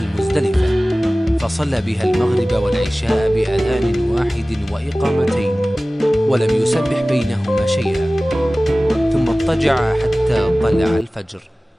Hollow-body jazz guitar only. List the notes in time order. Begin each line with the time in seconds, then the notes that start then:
2.14 E3 A#3 C#4
3.58 A3 D4 F#4
5.05 F3 A3 D#4 G4
6.73 A#3 D4 E4
8.32 D3 F#3 C#4 E4
8.68 D3 F#3 C#4 E4
10.36 B3 F4 A4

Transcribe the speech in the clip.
المزدلفة. فصلى بها المغرب والعشاء بأذان واحد وإقامتين ولم يسبح بينهما شيئا. ثم اضطجع حتى طلع الفجر.